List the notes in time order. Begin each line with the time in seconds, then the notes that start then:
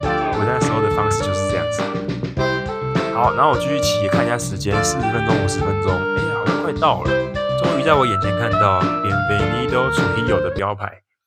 0.03 D2 F3 D4 F4 G4 A4 D5, kick, closed hi-hat, tambourine
0.18 closed hi-hat
0.32 A4, kick, snare, closed hi-hat, tambourine
0.47 D2
0.61 C2 F3 D4 F4 A4 D5, snare, clap, closed hi-hat, tambourine
0.91 D2, kick, closed hi-hat, tambourine
1.20 G1 G3 D4 A#4 D5, kick, closed hi-hat, tambourine
1.35 muted fingered electric bass stroke
1.49 A1, kick, closed hi-hat, tambourine
1.78 G3 D4 G4 A#4 D5, snare, clap, tambourine
1.93 A#1, snare
2.08 B1, snare, tambourine
2.23 snare
2.36 C2 G3 E4 G4 C5, kick, crash, tambourine
2.52 snare
2.66 A4, kick, closed hi-hat, tambourine
2.81 C2
2.95 G1 G3 E4 G4 C5 E5, snare, clap, closed hi-hat, tambourine
3.23 G1 A#4, kick, closed hi-hat, tambourine
3.53 A#1 F3 D4 A#4 D5, kick, closed hi-hat, tambourine
3.68 muted fingered electric bass stroke
3.82 A1, kick, closed hi-hat, tambourine
4.12 A#1 F3 D4 F4 A#4 D5, snare, clap, closed hi-hat, tambourine
4.41 C2, closed hi-hat, tambourine
4.56 C#2
4.71 D2 F3 D4 F4 A4 D5, kick, closed hi-hat
4.87 snare
5.00 G4, kick, closed hi-hat, tambourine
5.14 D2
5.29 C2 F3 D4 F4 A4 D5, snare, clap, closed hi-hat, tambourine
5.58 D2 A4, kick, closed hi-hat, tambourine
5.88 G1 G3 D4 A#4, kick, closed hi-hat, tambourine
6.03 muted fingered electric bass stroke
6.17 A1, kick, closed hi-hat, tambourine
6.46 G3 D4 G4 A4 A#4 D5, snare, clap, closed hi-hat, tambourine
6.76 A#1, kick, open hi-hat, tambourine
6.90 B1
7.05 C2 G3 E4 G4 C5, kick, closed hi-hat, tambourine
7.20 closed hi-hat
7.34 D5, kick, closed hi-hat, tambourine
7.49 C2, closed hi-hat
7.63 G1 G3 E4 G4 C5 E5, snare, clap, closed hi-hat, tambourine
7.92 G1 E5, kick, closed hi-hat, tambourine
8.22 A#1 F3 D4 A#4 D5, kick, closed hi-hat, tambourine
8.37 muted fingered electric bass stroke
8.51 A1 E5, kick, closed hi-hat, tambourine
8.80 A#1 F3 D4 F4 A#4 D5, snare, clap, closed hi-hat, tambourine
9.10 C2 F5, closed hi-hat, tambourine
9.25 C#2
9.38 D2 F3 D4 F4 A4, kick, closed hi-hat, tambourine
9.55 snare
9.68 A#4, kick, snare, closed hi-hat, tambourine
9.84 D2
9.98 C2 F3 D4 F4 A4 D5, snare, clap, closed hi-hat, tambourine
10.27 D2 C5, kick, closed hi-hat, tambourine
10.51 C#5
10.56 G3 D4 A#4, tambourine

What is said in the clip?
我那时候的方式就是这样子。好，然后我继续骑，看一下时间，四十分钟、五十分钟，哎，好像快到了。终于在我眼前看到 Bienvenido t r u j o 的标牌，